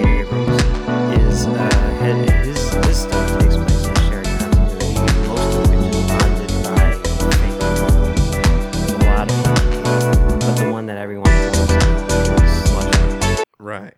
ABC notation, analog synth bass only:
X:1
M:4/4
L:1/16
Q:"Swing 16ths" 1/4=107
K:Edor
V:1 name="Analog synth bass" clef=bass
B,,, z B,, B,, B,,, z B,,2 B,,,2 B,,2 B,,,2 B,,2 | E,, z E,,, E,,, E,, z E,,,2 E,,2 E,,,2 E,, z F,,, z | F,, z F,,, F,,, F,, z F,,,2 F,,2 F,,,2 F,, z F,,, z | E,, z E,,, E,,, E,, z E,,,2 E,,2 E,,,2 E,, z E,,, z |
B,,, z B,, B,, B,,, z B,,2 B,,,2 B,,2 z4 | E,, z E,,, E,,, E,, z E,,,2 E,,2 E,,,2 E,, z F,,, z |]